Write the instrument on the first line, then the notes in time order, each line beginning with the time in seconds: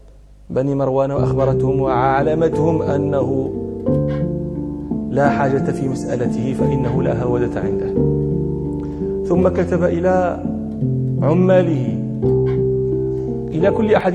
felt piano
1.16 C2 G4
1.52 G3
1.87 E4
2.20 A#3
2.53 G2 A4
2.87 G3
3.21 E4
3.54 A#3
3.86 D2 C5
4.21 F3
4.55 D4
4.91 A3
5.24 A2 F5
5.59 F3
5.92 D4
6.26 A3
6.59 D2 A4
6.94 F3
7.28 D4
7.62 G3
7.96 D2 A#4
8.31 F3
8.65 D4
9.00 G3
9.34 F2 C5
9.73 F3
10.09 D4
10.45 A3
10.81 C3
11.18 F3
11.52 D4
11.88 A3
12.22 C2 G4
12.57 G3
12.92 E4
13.27 A#3
13.61 G2 A4
13.96 G3